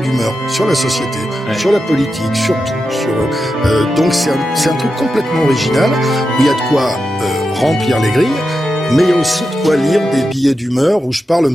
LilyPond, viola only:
\new Staff \with { instrumentName = "Viola" } { \time 3/4 \key a \minor \tempo 4 = 88 a16 b16 c'16 d'16 c'16 b16 a16 g16 gis8 a8 | c'4 d'8 e'8 d'4 | b2 a8 c'8 | r2. |
r2. | }